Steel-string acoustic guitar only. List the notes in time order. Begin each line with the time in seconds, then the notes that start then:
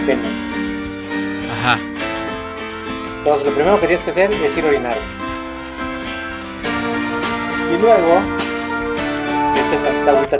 Already playing: G3 A#3 D4 A#4
0.23 G3 A#3 D4 A#4
0.51 G3 A#3 D4 A#4
1.10 G3 A#3 D4 A#4
1.41 G3 A#3 D4 A#4
1.99 A2 E3 A3 C4 E4 A4
2.27 A3 C4 E4 A4
2.57 A3 C4 E4 A4
2.86 A3 C4 E4 A4
3.45 A3 C4 E4 A4
3.73 A3 C4 E4 A4
4.31 C3 G3 C4 E4 C5
4.60 C4 E4 C5
4.90 G3 C4 E4 C5
5.19 C4 E4 C5
5.78 C4 E4 C5
6.05 G3 C4 E4 C5
6.63 A#2 D3 F3 A#3 D4 A#4
6.92 F3 A#3 D4 A#4
7.21 F3 A#3 D4 A#4
7.52 F3 A#3 D4 A#4
8.09 F3 A#3 D4 A#4
8.38 F3 A#3 D4 A#4
8.97 D3 E3 A3 D4 F#4 D5
9.25 A3 D4 F#4 D5
9.54 A3 D4 F#4 D5
9.84 A3 D4 F#4 D5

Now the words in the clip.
pene. Ajá. Entonces, lo primero que tienes que hacer es ir a orinar. Y luego, te echas tanta agüita